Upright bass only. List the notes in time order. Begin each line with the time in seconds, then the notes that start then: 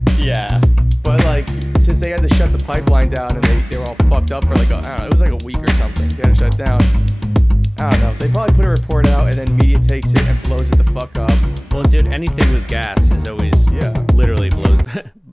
0.21 B1
0.49 B2
0.77 B1
1.06 B2
1.19 B1
1.47 C#2
1.89 C#2
2.18 C#2
2.46 C#2
2.74 C#3
3.02 C#2
3.30 C#3
3.43 C#2
3.72 C#2
4.00 D#2
4.14 D#2
4.42 D#2
4.70 D#2
4.98 D#3
5.26 D#2
5.54 D#3
5.68 D#2
5.96 D#2
6.24 G#1
6.38 G#1
6.66 G#1
6.94 G#1
7.22 G#2
7.50 G#1
7.78 G#2
7.92 G#1
8.20 B1
8.48 B1
8.63 B1
8.91 B1
9.19 B1
9.47 B2
9.75 B1
10.03 B2
10.16 B1
10.45 C#2
10.87 C#2
11.15 C#2
11.43 C#2
11.71 C#3
11.99 C#2
12.27 C#3
12.41 C#2
12.69 C#2
12.97 D#2
13.11 D#2
13.39 D#2
13.67 D#2
13.95 D#3
14.23 D#2
14.51 D#3
14.65 D#2